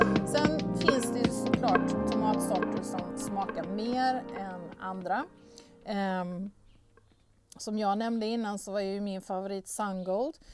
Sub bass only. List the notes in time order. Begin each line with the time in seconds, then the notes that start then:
Already playing: C2
0.23 G1
0.45 A#1
0.88 F1
1.54 A#1
1.97 D2
2.19 A#1
2.62 F1
3.93 A#1
4.36 F1
5.01 A#1
5.45 D2
5.66 A#1
6.10 F1
7.12 D2
7.19 F1